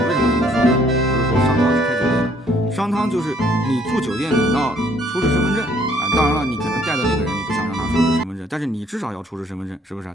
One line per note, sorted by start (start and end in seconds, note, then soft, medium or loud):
0.08 0.39 C5 medium
0.08 0.39 E5 loud
0.17 0.37 D2 loud
0.17 0.37 D2 medium
0.17 0.37 D3 medium
0.17 0.37 F3 medium
0.17 0.37 B3 medium
0.17 0.37 D4 medium
0.17 0.37 F4 medium
0.17 0.37 G4 medium
0.42 0.47 D5 medium
0.42 0.46 F5 loud
0.46 0.51 A1 medium
0.46 0.52 A1 medium
0.46 0.52 E5 medium
0.52 0.58 A#1 medium
0.52 0.57 A#1 medium
0.52 0.63 D5 medium
0.52 0.63 F5 loud
0.57 0.63 B1 medium
0.57 1.27 E3 medium
0.62 1.28 C2 loud
0.62 1.28 C3 loud
0.62 1.28 G3 medium
0.62 1.28 C4 medium
0.62 1.29 C4 medium
0.62 1.28 E4 medium
0.62 1.28 G4 medium
0.62 1.29 G4 medium
0.62 0.75 C5 medium
0.62 0.75 E5 loud
0.88 1.30 C5 medium
0.88 1.30 E5 loud
1.31 1.51 G1 loud
1.31 1.52 G1 medium
1.31 1.52 G2 medium
1.31 1.51 E3 medium
1.31 1.52 G3 medium
1.31 1.51 C4 medium
1.31 1.52 C4 medium
1.31 1.51 E4 medium
1.31 1.51 G4 medium
1.31 1.52 G4 medium
1.31 1.57 C5 medium
1.35 1.55 A4 medium
1.54 1.74 E2 loud
1.54 1.74 E2 medium
1.54 1.74 E3 medium
1.54 1.74 B3 medium
1.54 1.74 D4 medium
1.54 1.74 E4 medium
1.54 1.74 G#4 medium
1.54 2.21 B4 medium
1.54 2.21 D5 medium
2.00 2.21 B1 loud
2.00 2.21 B1 medium
2.00 2.21 B2 medium
2.00 2.20 E3 medium
2.00 2.21 B3 medium
2.00 2.20 D4 medium
2.00 2.21 D4 medium
2.00 2.20 E4 medium
2.00 2.20 G#4 medium
2.00 2.21 G#4 medium
2.47 2.66 A1 loud
2.47 2.67 A1 medium
2.47 2.67 A2 medium
2.47 2.66 E3 medium
2.47 2.67 A3 medium
2.47 2.67 C4 medium
2.47 2.67 A4 medium
2.93 3.12 E1 medium
2.93 3.13 E1 medium
2.93 3.12 E2 soft
2.93 3.12 E3 soft
2.93 3.12 A3 soft
2.93 3.12 C4 soft
2.93 3.13 A4 soft
2.93 3.05 C6 medium
2.93 3.05 E6 medium
3.17 3.39 B5 medium
3.17 3.38 D6 medium
3.38 3.58 A1 medium
3.38 3.58 A2 medium
3.38 3.58 E3 medium
3.38 3.58 A3 medium
3.38 3.58 C4 medium
3.38 3.58 A4 medium
3.38 3.62 A5 medium
3.38 3.63 C6 loud
3.63 3.85 G#5 medium
3.63 3.86 B5 medium
3.84 4.04 E1 medium
3.84 4.04 E2 medium
3.84 4.04 E3 soft
3.84 4.04 A3 soft
3.84 4.04 C4 soft
3.84 4.04 A4 soft
3.84 3.97 A5 medium
3.84 3.96 C6 medium
4.08 4.31 E6 medium
4.08 4.30 G#6 loud
4.30 4.50 D2 medium
4.30 4.50 D2 loud
4.30 4.50 D3 medium
4.30 4.50 F#3 medium
4.30 4.50 B3 medium
4.30 4.50 D4 medium
4.30 4.50 A4 medium
4.30 4.54 D6 loud
4.30 4.52 F#6 loud
4.54 4.66 C6 medium
4.54 4.64 E6 loud
4.76 4.96 A1 medium
4.76 4.96 A2 medium
4.76 4.95 F#3 soft
4.76 4.95 B3 soft
4.76 4.96 D4 soft
4.76 4.96 A4 medium
4.76 4.88 B5 medium
4.76 4.86 D6 medium
4.99 5.64 D6 medium
4.99 5.63 F#6 loud
5.22 5.41 D2 loud
5.22 5.41 D2 medium
5.22 5.41 D3 medium
5.22 5.41 F#3 medium
5.22 5.41 B3 medium
5.22 5.41 D4 medium
5.22 5.41 A4 medium
5.44 5.65 A5 medium
5.66 5.86 A1 medium
5.66 5.86 A2 medium
5.66 5.86 F#3 medium
5.66 5.86 B3 soft
5.66 5.86 D4 soft
5.66 5.87 A4 medium
5.66 5.78 B5 medium
5.78 5.90 C6 loud
5.89 6.46 D6 loud
6.12 6.31 D2 loud
6.12 6.32 D2 loud
6.12 6.32 D3 medium
6.12 6.32 F3 medium
6.12 6.32 A3 medium
6.12 6.32 D4 medium
6.12 6.32 A4 loud
6.57 6.77 A1 medium
6.57 6.77 A2 medium
6.57 6.77 F3 medium
6.57 6.77 A3 soft
6.57 6.77 D4 soft
6.57 6.77 A4 medium
6.57 6.80 A5 medium
6.57 6.80 D6 loud
6.82 7.03 D6 medium
6.82 7.03 F6 loud
7.02 7.22 D2 medium
7.02 7.22 D2 loud
7.02 7.22 D3 medium
7.02 7.22 F3 medium
7.02 7.22 A3 medium
7.02 7.22 D4 medium
7.02 7.22 A4 medium
7.02 7.14 A5 medium
7.02 7.14 E6 loud
7.27 7.47 B5 medium
7.27 7.48 D6 medium
7.47 7.67 A1 medium
7.47 7.68 A1 medium
7.47 7.67 A2 medium
7.47 7.67 F3 soft
7.47 7.67 A3 soft
7.47 7.67 D4 soft
7.47 7.67 A4 medium
7.47 7.60 A5 medium
7.47 7.59 C6 loud
7.73 7.81 C#2 medium
7.73 7.83 C#2 medium
7.73 7.93 B5 medium
7.73 7.96 D6 loud
7.82 7.87 D2 medium
7.82 7.88 D2 medium
7.88 7.93 D#2 medium
7.88 7.94 D#2 medium
7.93 8.13 E2 loud
7.93 8.13 E2 medium
7.93 8.13 E3 loud
7.93 8.13 G#3 medium
7.93 8.13 B3 medium
7.93 8.13 G#4 medium
7.93 8.16 B5 medium
7.93 8.16 E6 loud
8.19 8.23 A5 medium
8.19 8.23 C6 medium